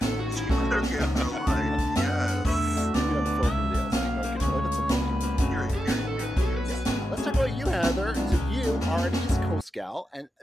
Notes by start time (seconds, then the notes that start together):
0.00 A1 F#2 D#3 A4, snare, closed hi-hat
0.19 F#4
0.32 F#2 D#3, closed hi-hat
0.36 E4
0.49 B1 F#2 C#3 A3 C#4 F#4 A4, kick, snare
0.83 snare
0.99 C#2 F#2 D#3, snare
1.15 snare
1.30 F#2 D#3 F#5, muted fingered electric bass stroke
1.47 D2 D3 A3 C#4 E4 F#4 A5, kick, closed hi-hat
1.78 kick, snare, closed hi-hat
1.95 F#2 D3 B3 F#5, snare, closed hi-hat
2.28 D3 B3, closed hi-hat
2.45 E2 D3 A3 B4 C#5 E5, kick, closed hi-hat
2.76 A3 D4 E4 F#4, closed hi-hat
2.94 D2 D3 B3 D5, snare, closed hi-hat
3.25 D3 B3, closed hi-hat
3.43 C#2 C#3 G#3 E5, kick, closed hi-hat
3.74 kick, closed hi-hat
3.92 B1 C#3 A#3 F5, snare, closed hi-hat
4.23 C#3 A#3, closed hi-hat
4.36 C5, closed hi-hat
4.40 D2 C#3 G#3 C#5, kick, snare
4.72 closed hi-hat
4.89 C#2 C#3 G#3 A#3 B3 D4 F4 B4, snare, closed hi-hat
5.20 C#3 A#3, closed hi-hat
5.38 F#1 F#2 C#3 F#3 A3 C#4 F#4, kick, closed hi-hat
5.69 kick, closed hi-hat
5.75 A4
5.87 A1 F#2 D#3, snare, closed hi-hat
5.92 B4
6.07 A4
6.19 F#2 D#3, closed hi-hat
6.23 B4
6.37 B1 B2 F#3, kick, snare, closed hi-hat
6.41 A4
6.57 B4
6.68 B4, snare, closed hi-hat
6.85 G#1 B2 G#3, snare, closed hi-hat
7.17 B2 F#3 G#3 A3 C#4 G#4, muted fingered electric bass stroke, closed hi-hat
7.34 A1 F#2 C#3, kick, closed hi-hat
7.65 kick, snare, closed hi-hat
7.83 B1 F#2 D#3, snare, closed hi-hat
8.14 F#2 D#3 G#3 B3 D4 F4, snare, closed hi-hat
8.32 C#2 C#3 G#3, kick, snare, closed hi-hat
8.63 G#3 B3 D4 F4, snare, closed hi-hat
8.80 F2 C#3 A#3, snare
8.97 snare
9.13 C#3 A#3, snare
9.29 F#2 C#3 F#3 A3 C#4 F#4, kick, closed hi-hat